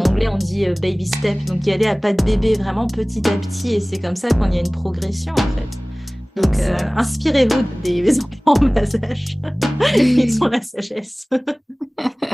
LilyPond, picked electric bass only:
\new Staff \with { instrumentName = "Picked electric bass" } { \clef bass \time 6/8 \key g \lydian \tempo 4. = 56 g,,4. d,4. | b,,4. fis,4. | e,4. b,,4. | d,4. a,,4. |
g,,4. d,4. | }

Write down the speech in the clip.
anglais, on dit euh, baby step, donc y aller à pas de bébé vraiment petit à petit, et c'est comme ça qu'on y a une progression en fait. Donc, euh, inspirez-vous des enfants en bas âge. Ils sont la sagesse.